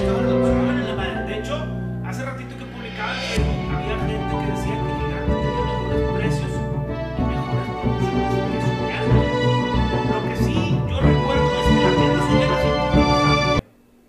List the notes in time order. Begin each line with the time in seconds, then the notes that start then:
Already playing: B1 G3 G4 C5 E5 C6
0.01 taiko
0.18 B2 B3
0.50 B2, taiko
0.82 A3 B3
0.98 taiko
1.14 B2 G5 G6
1.46 reverse cymbal
3.05 E4 E5
3.36 B1 D2 D3 A3 D4 F#4 A4 D5 F#5 A5, taiko, impact
3.53 taiko mid
3.69 D2 D3
3.85 D3 F#3
4.00 D2 D3 A3 G4 G5, taiko
4.17 D3 F#3
4.32 D2 D3 B5
4.48 D3 F#3
4.64 D2 D3 A3 A4 A5
4.80 D3 F#3, taiko mid
4.96 D2 D3
5.27 D2 D3 A3 D4 B4 D5 B5, taiko
5.44 taiko mid
5.61 D2 D3
5.76 D3 F#3
5.91 D2 D3 A3 A4 A5, taiko
6.08 D3 F#3
6.23 D2 D3
6.40 D3 F#3
6.56 D2 D3 A3
6.71 D3 F#3, taiko mid
6.87 D2 D3 E4 E5
7.18 B1 B2 A3 D4 F#4 A4 D5 F#5 B5, taiko
7.36 taiko mid
7.52 B1 B2 D3
7.67 B2 F#3
7.83 B1 B2 A3 G4 G5, taiko
8.00 B2 F#3
8.14 B1 B2 D3
8.32 B2 F#3
8.46 B1 B2 A3 A4 A5
8.63 B2 F#3, taiko mid
8.78 B1 B2 D3 B4
9.09 B1 B2 A3 D4 B4 B5, taiko
9.26 taiko mid
9.43 B1 B2 D3
9.59 B2 F#3
9.74 B1 B2 A3 A4 A5, taiko
9.92 B2 F#3
10.06 B1 B2 D3
10.23 B2 F#3
10.38 B1 B2 A3
10.54 B2 F#3, taiko low-mid
10.70 B1 B2 D3, taiko mid
10.86 taiko low
11.01 B1 D2 D3 A3 D4 F#4 A4 B4 D5 F#5 B5, taiko
11.18 taiko mid
11.34 D2 D3
11.51 D3 F#3
11.65 D2 D3 A3, taiko
11.83 D3 F#3
11.98 D2 D3
12.14 D3 F#3
12.29 D2 D3 A3 C5 C6
12.46 D3 F#3, taiko mid
12.62 D2 D3
12.93 D2 D3 A3 D4 F#4 D5 D6, taiko
13.09 taiko mid
13.25 D2 D3
13.42 D3 F#3